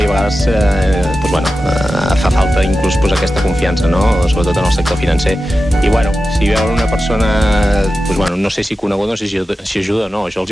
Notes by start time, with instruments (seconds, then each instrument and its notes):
Already playing: 808-style bass B1, tine electric piano D3, ambient pad F#3 D4 B4, pan flute E5, flute F#5, impact
0.08 closed hi-hat
0.18 tine electric piano B3, closed hi-hat
0.39 808-style bass B1, tine electric piano B3, flute D5, kick, closed hi-hat
0.61 808-style bass B1, tine electric piano D3, flute F#5, kick, closed hi-hat
0.71 closed hi-hat
0.82 808-style bass B1, tine electric piano D3, kick, closed hi-hat
0.92 flute G5, closed hi-hat
1.03 tine electric piano D3, flute A5, closed hi-hat
1.14 closed hi-hat
1.24 tine electric piano D3, open hi-hat
1.35 flute G5, closed hi-hat
1.46 tine electric piano D3, flute F#5, clap, closed hi-hat
1.56 closed hi-hat
1.67 808-style bass B1, tine electric piano D3, pan flute D5
1.78 closed hi-hat
1.88 tine electric piano B3, closed hi-hat
2.09 808-style bass B1, tine electric piano B3, flute D5, kick, closed hi-hat
2.31 808-style bass B1, brass ensemble B2 D3 F#3, tine electric piano D3, pan flute C#5, flute F#5, kick, closed hi-hat
2.42 closed hi-hat
2.52 808-style bass B1, tine electric piano D3, kick, closed hi-hat
2.63 flute G5, closed hi-hat
2.73 tine electric piano D3, flute A5, closed hi-hat
2.84 closed hi-hat
2.94 808-style bass B1, tine electric piano D3, kick, closed hi-hat
3.05 flute G5, closed hi-hat
3.16 tine electric piano D3, pan flute B4, flute F#5, clap, closed hi-hat
3.27 closed hi-hat
3.37 808-style bass B1, tine electric piano D3, kick, clap
3.48 closed hi-hat
3.59 tine electric piano B3, closed hi-hat
3.80 808-style bass B1, tine electric piano B3, flute D5, kick, closed hi-hat
4.01 808-style bass B1, tine electric piano D3, flute F#5, kick, closed hi-hat
4.12 closed hi-hat
4.22 808-style bass B1, tine electric piano D3, kick, closed hi-hat
4.33 flute G5, closed hi-hat
4.44 tine electric piano D3, flute A5, closed hi-hat
4.54 808-style bass B2, closed hi-hat
4.65 808-style bass B1, tine electric piano D3, kick, open hi-hat
4.76 flute G5, closed hi-hat
4.86 tine electric piano D3, flute F#5, clap, closed hi-hat
4.97 closed hi-hat
5.07 808-style bass B1, tine electric piano D3, kick
5.18 closed hi-hat
5.29 tine electric piano B3, closed hi-hat
5.50 808-style bass B1, tine electric piano B3, flute D5, kick, closed hi-hat
5.71 808-style bass E1, brass ensemble G2 B2 D3, tine electric piano E3, ambient pad E3 G4, pan flute D5, flute F#5, kick, closed hi-hat
5.82 closed hi-hat
5.93 808-style bass E1, tine electric piano E3, kick, closed hi-hat
6.03 flute G5, closed hi-hat
6.14 tine electric piano E3, flute A5, closed hi-hat
6.25 closed hi-hat
6.35 808-style bass E1, tine electric piano E3, kick, closed hi-hat
6.46 flute G5, closed hi-hat
6.56 808-style bass E2, tine electric piano E3, pan flute E5, flute F#5, clap, closed hi-hat
6.67 808-style bass E1, closed hi-hat
6.78 808-style bass E1, tine electric piano E3, kick, clap
6.88 closed hi-hat
6.99 tine electric piano B3, closed hi-hat
7.20 808-style bass E1, tine electric piano B3, flute E5, kick, closed hi-hat
7.41 808-style bass E1, tine electric piano E3, flute F#5, kick, closed hi-hat
7.52 closed hi-hat
7.63 808-style bass E1, tine electric piano E3, kick, closed hi-hat
7.73 flute G5, closed hi-hat
7.84 tine electric piano E3, flute A5, closed hi-hat
7.95 closed hi-hat
8.05 tine electric piano E3, open hi-hat
8.16 flute G5, closed hi-hat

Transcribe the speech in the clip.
I a vegades, eh, doncs, bueno, eh, fa falta inclús pues, aquesta confiança, no? Sobretot en el sector financer. I, bueno, si veuen una persona, doncs, bueno, no sé si coneguda, no sé si, si ajuda o no, això els